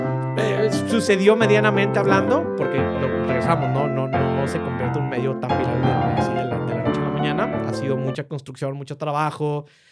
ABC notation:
X:1
M:2/4
L:1/16
Q:"Swing 16ths" 1/4=88
K:C
V:1 name="Grand piano"
[Gce]2 d e d c2 B | [EGc]2 A B [EGc] B2 [FAc]- | [FAc] c2 e2 f e2 | [Acf]4 z4 |
[cf_a]2 g f [cfa] f2 e | [^FAd]2 ^f e [FAd] c2 d |]
V:2 name="Grand piano"
[C,E]2 [G,CG]2 G,,2 [G,CG]2 | C,2 [G,CG]2 G,,2 [G,CG]2 | [F,,A,]2 [A,CF]2 C,,2 [A,CF]2 | [F,,A,]2 [A,CF]2 C,,2 [A,CF]2 |
[F,,,F,,]2 [C,,,C,,]2 [_A,CF]2 [F,,,F,,]2 | [D,,^F,]2 [A,C^F]2 A,,2 [A,CF]2 |]